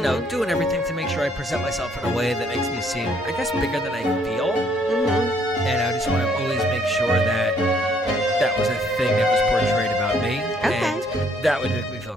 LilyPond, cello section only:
\new Staff \with { instrumentName = "Cello section" } { \time 4/4 \key des \major \tempo 4 = 60 aes'8 bes'16 des''16 c''8 des''8 aes'8. c''16 bes'4 | a'2 des''8 ees''4 des''8 | c''2 aes'4 r4 | }